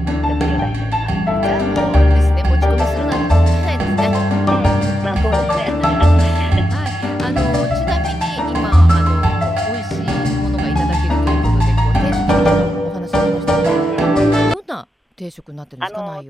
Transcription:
Already playing: D2
0.07 E3 A3 D4, high conga, low agogo
0.23 A5, high conga
0.41 high conga, low agogo
0.58 A1 G5, high conga
0.75 high conga, low agogo
0.92 A5, high conga, low agogo
1.08 G1, high conga, low agogo
1.26 E4 A4 E5, high conga
1.43 G4 A#4 D5 G5, high conga, low agogo
1.59 G3 A#3 D4, high conga, low agogo
1.76 A#4 D5 G5 A#5, high conga
1.94 D2 G4 A#4 D5 G5, high conga, low conga, low agogo
2.10 high conga, low agogo
2.27 high conga
2.44 D2, high conga, low agogo
2.61 G4 A#4 D5 G5, high conga
2.78 A4 D5 E5 A5, high conga, low agogo, maracas
2.95 E3 A3 D4, high conga, maracas
3.12 C5 C6, high conga, low agogo, maracas
3.29 E2 A4 D5 E5 A5, high conga, maracas
3.46 high conga, low agogo, maracas
3.63 high conga, low agogo, maracas
3.80 G2, high conga, low timbale, low agogo, maracas
3.97 A4 D5 E5 A5, high conga, maracas
4.13 C5 C6, high conga, low agogo, maracas
4.30 G3 A#3 D4, high conga, low agogo, maracas
4.47 D5 G5 A#5 D6, high conga, maracas
4.64 G2 A#4 D5 G5 A#5, high conga, low conga, low agogo, maracas
4.81 high conga, low conga, low agogo, maracas
4.99 high conga, maracas
5.16 D2, high conga, low agogo, maracas
5.32 A#4 D5 G5 A#5, high conga, maracas
5.49 D5 A5 D6, high conga, low agogo, maracas
5.66 E3 A3 D4, high conga, maracas
5.83 E5 A5 E6, high conga, low agogo, maracas
6.00 E2 A4 D5 E5 A5, high conga, maracas
6.17 E3 A3 D4, high conga, low agogo, maracas
6.35 high conga, low agogo, maracas
6.51 G2, high conga, low agogo, maracas
6.69 high conga, maracas
6.86 high conga, low agogo, maracas
7.02 G3 A#3 D4, high conga, low agogo, maracas
7.20 high conga, maracas
7.36 D2 E5, high conga, low conga, low agogo, maracas
7.53 D5, high conga, low conga, low agogo, maracas
7.70 C2 E5, high conga, maracas
7.87 D2 F5, high conga, low agogo, maracas
8.04 G5, high conga, maracas
8.21 A5, high conga, low agogo, maracas
8.38 E3 A3 D4 A#5, high conga, maracas
8.55 C6, high conga, low agogo, maracas
8.72 E2 D6, high conga, maracas
8.89 E3 A3 D4 E6, high conga, low agogo, maracas
9.06 C6, high conga, low agogo, maracas
9.23 G2 A5, high conga, low agogo, maracas
9.41 E5, high conga, maracas
9.57 F5, high conga, low agogo, maracas
9.74 high conga, low agogo, maracas
9.91 high conga, maracas
10.07 D2 G3 A#3 D4, high conga, low conga, low agogo, maracas
10.25 high conga, low conga, low agogo, maracas
10.42 C2, high conga, maracas
10.58 D2, high conga, low agogo, maracas
10.76 G#5, high conga, maracas
10.92 A5, high conga, low agogo, maracas
11.09 E3 A3 D4 A#5, high conga, maracas
11.27 C6, high conga, low agogo, maracas
11.43 A1 A#5, high conga, maracas
11.60 A5, high conga, low agogo, maracas
11.77 A#5, high conga, low agogo, maracas
11.94 G1 E3 A3 D4 G5, high conga, low agogo, maracas
12.12 F#5, high conga, maracas
12.28 G1 A#4 D5 G5, high conga, high timbale, maracas
12.45 G1 A#4 D5 G5, high conga, high timbale, maracas
13.13 G1 A#4 D5 G5, high conga, high timbale, maracas
13.47 G1 A#4 D5 G5, high conga, high timbale, maracas
13.64 D3 E3 A3 E4 E5, high conga, low agogo, maracas
13.82 high conga, maracas
13.98 E3 A3 D4 G4 A4 A5, high conga, low agogo, maracas
14.16 A1 D4 D5 D6, high conga, maracas
14.32 E3 D4 A4, high conga, low agogo, maracas
14.49 E4, high conga, low agogo

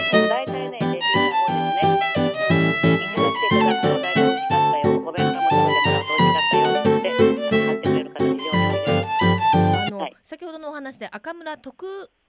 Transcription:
0.00 E5
0.12 B2 F#3 A3 D#4 F#4 D#5
0.46 E3 B3 D4 G4
0.80 E3 B3 D4 G4
1.01 A#5
1.14 E3 B3 D4 G4 B5
1.33 A5
1.48 E3 B3 D4 G4 G5
1.82 E3 B3 D4 G4
2.01 E5
2.15 E3 B3 D4 G4 D5
2.36 D#5
2.49 A2 E3 G3 C#4 E4 A4 E5
2.83 A2 E3 G3 C#4 E4 A4
3.17 A2 E3 G3 C#4 E4 A4 C#6
3.37 B5
3.50 D3 A3 C4 F#4 A4 C6
3.61 A5
3.71 F#5
3.83 D3 A3 C4 F#4 A4 D5
4.03 E5
4.15 D3 A3 C4 F#4 A4 F#5
4.37 G5
4.50 D3 A3 C4 F#4 A4 A5
4.84 D3 A3 C4 F#4 A4
5.17 D3 A3 C4 F#4 A4 F#5
5.36 G5
5.50 G2 D3 F3 B3 D4 G4 A5
5.69 B5
5.84 G2 D3 F3 B3 D4 G4 A#5
6.03 C6
6.18 G2 D3 F3 B3 D4 G4 B5
6.38 A#5
6.52 D3 A3 C4 F#4 A4 A5
6.65 F#5
6.75 D5
6.85 D3 A3 C4 F#4 A4
7.06 B4
7.18 D3 A3 C4 F#4 A4 C5
7.39 D5
7.51 D3 A3 C4 F#4 A4 E5
7.84 D3 A3 C4 F#4 A4
8.19 D3 A3 C4 F#4 A4
8.39 C6
8.52 G2 D3 F3 B3 D4 G4 B5
8.72 D5
8.86 G2 D3 F3 B3 D4 G4 F5
9.05 A5
9.20 G2 D3 F3 B3 D4 G4 B5
9.40 A5
9.52 G2 D3 F3 B3 D4 G4 G5
9.73 F#5
9.86 F5

